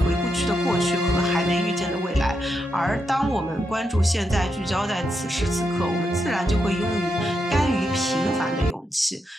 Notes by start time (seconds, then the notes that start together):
0.00 C#2 F3 F4 G#4 C#5 F5, taiko
0.36 C#2 C#4
0.72 C#2 F3 G#3 F4, taiko mid
1.08 C#2 G#4, taiko
1.43 C#2 C#4
1.79 C#2 F3 G#3 F4
2.14 C#2 C#3 C#4 G#4 C#5, taiko
2.50 C#2 C#4
2.86 C#2 F3 G#3 F4, taiko mid
3.22 C#2 G#4 G#5, taiko high
3.58 C#2 C#4 F#5, taiko high
3.93 C#2 F3 G#3 F4 F5, taiko low
4.30 F2 C3 C4 G#4 C5 F5, taiko
4.66 F2 C4
5.02 F2 F3 G#3 F4, taiko mid
5.38 F2 F3 F4 G#4 F5, taiko
5.75 F2 C4
6.10 F2 F3 G#3 F4
6.45 F2 F3 F4 G#4 F5, taiko
6.82 F2 C4
7.17 F2 F3 G#3 F4, taiko mid
7.52 F2 C3 C4 G#4 C5, taiko
7.88 F2 C4
8.25 F2 F3 G#3 F4
8.61 D2 F3 F4 A4 F5, taiko